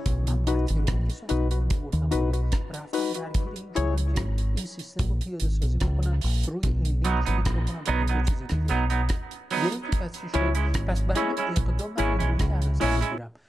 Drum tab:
HH |xxxxxxxxxxxxxxox|xxxxxxxxxxxxxxox|xxxxxxxxxxxxxxox|xxxxxxxxxxxxxxox|
SD |----r-------r---|----r-------r---|----r----r--r---|----r-------r---|
BD |o---o---o---o---|o---o---o---o---|o---o---o---o---|o---o---o---o---|